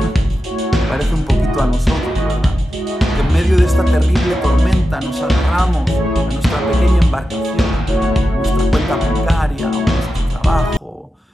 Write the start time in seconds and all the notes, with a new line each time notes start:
0.01 closed hi-hat
0.16 F#1, kick, closed hi-hat
0.30 closed hi-hat
0.44 G#3 E4 F#4 C#5, closed hi-hat
0.51 A3
0.58 closed hi-hat
0.73 A1, kick, snare, clap
1.01 F1, closed hi-hat
1.16 closed hi-hat
1.29 E1 G#3 E4 F#4 D#5, kick, closed hi-hat
1.58 E1, closed hi-hat
1.73 closed hi-hat
1.87 kick, snare, clap
2.01 G#3 E4 F#4 D#5
2.15 G#1, closed hi-hat
2.30 closed hi-hat
2.44 F#1, kick, closed hi-hat
2.58 closed hi-hat
2.72 G#3 E4 F#4 D#5, closed hi-hat
2.87 closed hi-hat
3.01 kick, snare, clap
3.15 E1, closed hi-hat
3.29 D#2, open hi-hat
3.44 D2, closed hi-hat
3.58 C#2 B3 D#4 E4 C#5, kick, closed hi-hat
3.73 closed hi-hat
3.87 C#2, closed hi-hat
4.02 closed hi-hat
4.15 kick, snare, clap
4.30 B3 D#4 E4 C#5, closed hi-hat
4.44 B1, closed hi-hat
4.58 closed hi-hat
4.73 G#1, kick, closed hi-hat
5.01 B3 D#4 E4 C#5, closed hi-hat
5.16 closed hi-hat
5.30 C#2, kick, snare, clap
5.44 closed hi-hat
5.58 A#1, closed hi-hat
5.73 closed hi-hat
5.87 A1 A3 E4 G#4 C#5, kick, closed hi-hat
6.16 A1, closed hi-hat
6.31 closed hi-hat
6.44 kick, snare, clap
6.58 A3 E4 G#4 C#5
6.73 B1, closed hi-hat
6.87 closed hi-hat
7.02 A1, kick, closed hi-hat
7.30 A3 E4 G#4 C#5, closed hi-hat
7.45 closed hi-hat
7.59 kick, snare, clap
7.73 G#1, closed hi-hat
7.87 F#1 A3 E4 F#4 C#5, closed hi-hat
8.02 G1, closed hi-hat
8.16 F#1, kick, closed hi-hat
8.44 F#1, closed hi-hat
8.59 closed hi-hat
8.73 kick, snare, clap
8.87 A3 E4 F#4 C#5
9.01 G#1, closed hi-hat
9.15 closed hi-hat
9.30 F#1, kick, closed hi-hat
9.58 A3 E4 F#4 C#5, closed hi-hat
9.73 closed hi-hat
9.87 A1, kick, snare, clap
10.15 F1, closed hi-hat
10.30 closed hi-hat
10.44 E1 G#3 E4 F#4 D#5, kick, closed hi-hat
10.59 closed hi-hat
10.72 E1, closed hi-hat